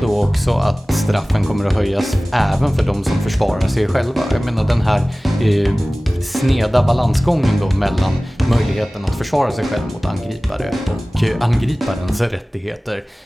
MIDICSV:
0, 0, Header, 1, 4, 480
1, 0, Start_track
1, 0, Key_signature, -4, "minor"
1, 0, Tempo, 545951
1, 301, Time_signature, 4, 2, 24, 8
1, 10730, End_track
2, 0, Start_track
2, 0, Title_t, "Slap bass"
2, 0, Program_c, 0, 36
2, 192, Note_on_c, 0, 31, 81
2, 304, Note_off_c, 0, 31, 0
2, 304, Note_on_c, 0, 29, 120
2, 604, Note_off_c, 0, 29, 0
2, 784, Note_on_c, 0, 32, 95
2, 979, Note_off_c, 0, 32, 0
2, 1144, Note_on_c, 0, 32, 87
2, 1237, Note_off_c, 0, 32, 0
2, 1258, Note_on_c, 0, 39, 100
2, 1362, Note_off_c, 0, 39, 0
2, 1502, Note_on_c, 0, 41, 93
2, 1604, Note_off_c, 0, 41, 0
2, 1873, Note_on_c, 0, 41, 98
2, 1962, Note_off_c, 0, 41, 0
2, 2104, Note_on_c, 0, 31, 92
2, 2213, Note_off_c, 0, 31, 0
2, 2213, Note_on_c, 0, 29, 118
2, 2516, Note_off_c, 0, 29, 0
2, 2694, Note_on_c, 0, 32, 99
2, 2892, Note_off_c, 0, 32, 0
2, 3063, Note_on_c, 0, 34, 97
2, 3156, Note_off_c, 0, 34, 0
2, 3181, Note_on_c, 0, 36, 95
2, 3283, Note_off_c, 0, 36, 0
2, 3417, Note_on_c, 0, 41, 89
2, 3521, Note_off_c, 0, 41, 0
2, 3789, Note_on_c, 0, 39, 95
2, 3879, Note_off_c, 0, 39, 0
2, 4022, Note_on_c, 0, 31, 84
2, 4136, Note_off_c, 0, 31, 0
2, 4136, Note_on_c, 0, 29, 110
2, 4438, Note_off_c, 0, 29, 0
2, 4615, Note_on_c, 0, 32, 99
2, 4813, Note_off_c, 0, 32, 0
2, 4974, Note_on_c, 0, 32, 100
2, 5070, Note_off_c, 0, 32, 0
2, 5095, Note_on_c, 0, 39, 104
2, 5200, Note_off_c, 0, 39, 0
2, 5333, Note_on_c, 0, 41, 85
2, 5438, Note_off_c, 0, 41, 0
2, 5707, Note_on_c, 0, 41, 89
2, 5798, Note_off_c, 0, 41, 0
2, 5945, Note_on_c, 0, 31, 96
2, 6059, Note_off_c, 0, 31, 0
2, 6059, Note_on_c, 0, 29, 117
2, 6360, Note_off_c, 0, 29, 0
2, 6539, Note_on_c, 0, 32, 106
2, 6735, Note_off_c, 0, 32, 0
2, 6906, Note_on_c, 0, 34, 98
2, 6998, Note_off_c, 0, 34, 0
2, 7017, Note_on_c, 0, 29, 101
2, 7183, Note_off_c, 0, 29, 0
2, 7384, Note_on_c, 0, 29, 100
2, 7480, Note_off_c, 0, 29, 0
2, 7499, Note_on_c, 0, 29, 106
2, 7664, Note_off_c, 0, 29, 0
2, 7979, Note_on_c, 0, 34, 104
2, 8084, Note_off_c, 0, 34, 0
2, 8346, Note_on_c, 0, 46, 97
2, 8439, Note_off_c, 0, 46, 0
2, 8587, Note_on_c, 0, 34, 95
2, 8680, Note_off_c, 0, 34, 0
2, 8823, Note_on_c, 0, 34, 89
2, 8918, Note_off_c, 0, 34, 0
2, 8942, Note_on_c, 0, 46, 99
2, 9047, Note_off_c, 0, 46, 0
2, 9315, Note_on_c, 0, 46, 94
2, 9406, Note_off_c, 0, 46, 0
2, 9557, Note_on_c, 0, 34, 79
2, 9647, Note_off_c, 0, 34, 0
2, 9795, Note_on_c, 0, 32, 85
2, 9886, Note_off_c, 0, 32, 0
2, 9909, Note_on_c, 0, 34, 116
2, 10012, Note_off_c, 0, 34, 0
2, 10139, Note_on_c, 0, 36, 78
2, 10246, Note_off_c, 0, 36, 0
2, 10629, Note_on_c, 0, 37, 93
2, 10730, Note_off_c, 0, 37, 0
2, 10730, End_track
3, 0, Start_track
3, 0, Title_t, "Muted slap bass strokes"
3, 3661, Note_on_c, 9, 29, 48
3, 3749, Note_off_c, 9, 29, 0
3, 8223, Note_on_c, 9, 29, 45
3, 8311, Note_off_c, 9, 29, 0
3, 8464, Note_on_c, 9, 29, 47
3, 8552, Note_off_c, 9, 29, 0
3, 9181, Note_on_c, 9, 29, 47
3, 9269, Note_off_c, 9, 29, 0
3, 9427, Note_on_c, 9, 29, 50
3, 9515, Note_off_c, 9, 29, 0
3, 10519, Note_on_c, 9, 29, 49
3, 10607, Note_off_c, 9, 29, 0
3, 10730, End_track
4, 0, Start_track
4, 0, Title_t, "Drums"
4, 62, Note_on_c, 9, 46, 85
4, 150, Note_off_c, 9, 46, 0
4, 188, Note_on_c, 9, 42, 48
4, 276, Note_off_c, 9, 42, 0
4, 303, Note_on_c, 9, 36, 111
4, 304, Note_on_c, 9, 42, 80
4, 391, Note_off_c, 9, 36, 0
4, 392, Note_off_c, 9, 42, 0
4, 436, Note_on_c, 9, 42, 47
4, 524, Note_off_c, 9, 42, 0
4, 547, Note_on_c, 9, 42, 74
4, 635, Note_off_c, 9, 42, 0
4, 676, Note_on_c, 9, 42, 58
4, 764, Note_off_c, 9, 42, 0
4, 783, Note_on_c, 9, 38, 112
4, 871, Note_off_c, 9, 38, 0
4, 912, Note_on_c, 9, 42, 54
4, 999, Note_off_c, 9, 42, 0
4, 1023, Note_on_c, 9, 42, 77
4, 1111, Note_off_c, 9, 42, 0
4, 1142, Note_on_c, 9, 36, 86
4, 1152, Note_on_c, 9, 42, 48
4, 1229, Note_off_c, 9, 36, 0
4, 1240, Note_off_c, 9, 42, 0
4, 1259, Note_on_c, 9, 42, 104
4, 1347, Note_off_c, 9, 42, 0
4, 1389, Note_on_c, 9, 42, 61
4, 1477, Note_off_c, 9, 42, 0
4, 1498, Note_on_c, 9, 36, 101
4, 1505, Note_on_c, 9, 42, 79
4, 1586, Note_off_c, 9, 36, 0
4, 1593, Note_off_c, 9, 42, 0
4, 1630, Note_on_c, 9, 42, 54
4, 1718, Note_off_c, 9, 42, 0
4, 1753, Note_on_c, 9, 38, 106
4, 1841, Note_off_c, 9, 38, 0
4, 1868, Note_on_c, 9, 42, 45
4, 1871, Note_on_c, 9, 36, 86
4, 1956, Note_off_c, 9, 42, 0
4, 1959, Note_off_c, 9, 36, 0
4, 1980, Note_on_c, 9, 42, 82
4, 2067, Note_off_c, 9, 42, 0
4, 2107, Note_on_c, 9, 42, 50
4, 2195, Note_off_c, 9, 42, 0
4, 2218, Note_on_c, 9, 42, 91
4, 2306, Note_off_c, 9, 42, 0
4, 2346, Note_on_c, 9, 42, 55
4, 2434, Note_off_c, 9, 42, 0
4, 2452, Note_on_c, 9, 36, 93
4, 2458, Note_on_c, 9, 42, 73
4, 2540, Note_off_c, 9, 36, 0
4, 2546, Note_off_c, 9, 42, 0
4, 2584, Note_on_c, 9, 42, 61
4, 2672, Note_off_c, 9, 42, 0
4, 2694, Note_on_c, 9, 38, 110
4, 2782, Note_off_c, 9, 38, 0
4, 2817, Note_on_c, 9, 42, 49
4, 2905, Note_off_c, 9, 42, 0
4, 2930, Note_on_c, 9, 42, 76
4, 2936, Note_on_c, 9, 36, 97
4, 3018, Note_off_c, 9, 42, 0
4, 3024, Note_off_c, 9, 36, 0
4, 3063, Note_on_c, 9, 42, 52
4, 3151, Note_off_c, 9, 42, 0
4, 3172, Note_on_c, 9, 42, 105
4, 3178, Note_on_c, 9, 36, 106
4, 3259, Note_off_c, 9, 42, 0
4, 3266, Note_off_c, 9, 36, 0
4, 3306, Note_on_c, 9, 42, 54
4, 3394, Note_off_c, 9, 42, 0
4, 3419, Note_on_c, 9, 42, 74
4, 3507, Note_off_c, 9, 42, 0
4, 3541, Note_on_c, 9, 42, 56
4, 3629, Note_off_c, 9, 42, 0
4, 3659, Note_on_c, 9, 38, 108
4, 3747, Note_off_c, 9, 38, 0
4, 3779, Note_on_c, 9, 42, 54
4, 3786, Note_on_c, 9, 36, 94
4, 3867, Note_off_c, 9, 42, 0
4, 3874, Note_off_c, 9, 36, 0
4, 3894, Note_on_c, 9, 42, 86
4, 3982, Note_off_c, 9, 42, 0
4, 4018, Note_on_c, 9, 42, 48
4, 4106, Note_off_c, 9, 42, 0
4, 4132, Note_on_c, 9, 42, 86
4, 4133, Note_on_c, 9, 36, 113
4, 4220, Note_off_c, 9, 42, 0
4, 4221, Note_off_c, 9, 36, 0
4, 4261, Note_on_c, 9, 42, 48
4, 4349, Note_off_c, 9, 42, 0
4, 4372, Note_on_c, 9, 42, 76
4, 4460, Note_off_c, 9, 42, 0
4, 4502, Note_on_c, 9, 42, 58
4, 4590, Note_off_c, 9, 42, 0
4, 4615, Note_on_c, 9, 38, 113
4, 4703, Note_off_c, 9, 38, 0
4, 4736, Note_on_c, 9, 42, 51
4, 4824, Note_off_c, 9, 42, 0
4, 4848, Note_on_c, 9, 42, 79
4, 4936, Note_off_c, 9, 42, 0
4, 4971, Note_on_c, 9, 36, 81
4, 4976, Note_on_c, 9, 42, 49
4, 5059, Note_off_c, 9, 36, 0
4, 5064, Note_off_c, 9, 42, 0
4, 5082, Note_on_c, 9, 42, 100
4, 5170, Note_off_c, 9, 42, 0
4, 5217, Note_on_c, 9, 42, 60
4, 5305, Note_off_c, 9, 42, 0
4, 5330, Note_on_c, 9, 36, 103
4, 5333, Note_on_c, 9, 42, 80
4, 5418, Note_off_c, 9, 36, 0
4, 5420, Note_off_c, 9, 42, 0
4, 5456, Note_on_c, 9, 42, 54
4, 5544, Note_off_c, 9, 42, 0
4, 5579, Note_on_c, 9, 38, 99
4, 5667, Note_off_c, 9, 38, 0
4, 5697, Note_on_c, 9, 42, 48
4, 5704, Note_on_c, 9, 36, 101
4, 5785, Note_off_c, 9, 42, 0
4, 5792, Note_off_c, 9, 36, 0
4, 5807, Note_on_c, 9, 42, 86
4, 5895, Note_off_c, 9, 42, 0
4, 5938, Note_on_c, 9, 42, 50
4, 6026, Note_off_c, 9, 42, 0
4, 6049, Note_on_c, 9, 42, 98
4, 6137, Note_off_c, 9, 42, 0
4, 6182, Note_on_c, 9, 42, 48
4, 6270, Note_off_c, 9, 42, 0
4, 6289, Note_on_c, 9, 36, 90
4, 6292, Note_on_c, 9, 42, 68
4, 6377, Note_off_c, 9, 36, 0
4, 6380, Note_off_c, 9, 42, 0
4, 6426, Note_on_c, 9, 42, 58
4, 6514, Note_off_c, 9, 42, 0
4, 6536, Note_on_c, 9, 38, 107
4, 6624, Note_off_c, 9, 38, 0
4, 6659, Note_on_c, 9, 42, 50
4, 6747, Note_off_c, 9, 42, 0
4, 6775, Note_on_c, 9, 42, 80
4, 6777, Note_on_c, 9, 36, 93
4, 6863, Note_off_c, 9, 42, 0
4, 6865, Note_off_c, 9, 36, 0
4, 6907, Note_on_c, 9, 42, 49
4, 6995, Note_off_c, 9, 42, 0
4, 7015, Note_on_c, 9, 36, 108
4, 7016, Note_on_c, 9, 49, 89
4, 7022, Note_on_c, 9, 38, 118
4, 7103, Note_off_c, 9, 36, 0
4, 7104, Note_off_c, 9, 49, 0
4, 7110, Note_off_c, 9, 38, 0
4, 7383, Note_on_c, 9, 36, 124
4, 7392, Note_on_c, 9, 38, 122
4, 7471, Note_off_c, 9, 36, 0
4, 7480, Note_off_c, 9, 38, 0
4, 7497, Note_on_c, 9, 36, 108
4, 7500, Note_on_c, 9, 49, 93
4, 7506, Note_on_c, 9, 38, 109
4, 7585, Note_off_c, 9, 36, 0
4, 7588, Note_off_c, 9, 49, 0
4, 7594, Note_off_c, 9, 38, 0
4, 7977, Note_on_c, 9, 36, 118
4, 7977, Note_on_c, 9, 42, 81
4, 8065, Note_off_c, 9, 36, 0
4, 8065, Note_off_c, 9, 42, 0
4, 8109, Note_on_c, 9, 42, 47
4, 8196, Note_off_c, 9, 42, 0
4, 8222, Note_on_c, 9, 42, 74
4, 8309, Note_off_c, 9, 42, 0
4, 8353, Note_on_c, 9, 42, 55
4, 8440, Note_off_c, 9, 42, 0
4, 8463, Note_on_c, 9, 38, 109
4, 8551, Note_off_c, 9, 38, 0
4, 8590, Note_on_c, 9, 42, 47
4, 8678, Note_off_c, 9, 42, 0
4, 8700, Note_on_c, 9, 42, 81
4, 8787, Note_off_c, 9, 42, 0
4, 8820, Note_on_c, 9, 36, 74
4, 8827, Note_on_c, 9, 42, 48
4, 8908, Note_off_c, 9, 36, 0
4, 8915, Note_off_c, 9, 42, 0
4, 8936, Note_on_c, 9, 42, 101
4, 9024, Note_off_c, 9, 42, 0
4, 9068, Note_on_c, 9, 42, 57
4, 9156, Note_off_c, 9, 42, 0
4, 9178, Note_on_c, 9, 36, 97
4, 9181, Note_on_c, 9, 42, 72
4, 9266, Note_off_c, 9, 36, 0
4, 9269, Note_off_c, 9, 42, 0
4, 9308, Note_on_c, 9, 42, 54
4, 9396, Note_off_c, 9, 42, 0
4, 9428, Note_on_c, 9, 38, 107
4, 9516, Note_off_c, 9, 38, 0
4, 9550, Note_on_c, 9, 42, 50
4, 9554, Note_on_c, 9, 36, 84
4, 9638, Note_off_c, 9, 42, 0
4, 9642, Note_off_c, 9, 36, 0
4, 9660, Note_on_c, 9, 42, 81
4, 9748, Note_off_c, 9, 42, 0
4, 9786, Note_on_c, 9, 42, 45
4, 9874, Note_off_c, 9, 42, 0
4, 9901, Note_on_c, 9, 42, 85
4, 9989, Note_off_c, 9, 42, 0
4, 10028, Note_on_c, 9, 42, 48
4, 10116, Note_off_c, 9, 42, 0
4, 10139, Note_on_c, 9, 36, 90
4, 10144, Note_on_c, 9, 42, 70
4, 10227, Note_off_c, 9, 36, 0
4, 10232, Note_off_c, 9, 42, 0
4, 10274, Note_on_c, 9, 42, 62
4, 10362, Note_off_c, 9, 42, 0
4, 10383, Note_on_c, 9, 38, 105
4, 10471, Note_off_c, 9, 38, 0
4, 10506, Note_on_c, 9, 42, 50
4, 10594, Note_off_c, 9, 42, 0
4, 10622, Note_on_c, 9, 42, 80
4, 10625, Note_on_c, 9, 36, 90
4, 10710, Note_off_c, 9, 42, 0
4, 10713, Note_off_c, 9, 36, 0
4, 10730, End_track
0, 0, End_of_file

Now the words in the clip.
då också att straffen kommer att höjas även för de som försvarar sig själva? Jag menar den här eh, sneda balansgången då mellan möjligheten att försvara sig själv mot angripare och eh, angriparens rättigheter.